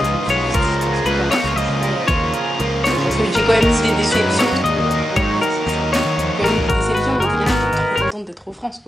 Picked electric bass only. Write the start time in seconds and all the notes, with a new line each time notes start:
0.01 C#2
0.27 B1
0.54 C#2
1.05 C#2
1.44 C#2
1.55 C#2
1.69 C#2
2.09 D#2
2.60 C#2
2.97 C#3
3.09 C#2
3.36 G#1
3.62 D#2
4.14 F#2
4.52 F#2
4.64 D#2
4.78 D#2
5.16 G#2
5.66 D#2
6.05 D#3
6.17 D#2
6.41 A1
6.70 G#1
7.18 F#1
7.33 D#2
7.46 G#1
7.72 G#1
7.97 G#1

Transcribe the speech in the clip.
et je me suis juste dit, de toute façon, peu importe ce que je ferai, euh, euh, parce que j'ai quand même eu des déceptions. ouais, voilà, c'est ça. Quand même eu des déceptions, mais au final, j'étais trop contente d'être en France.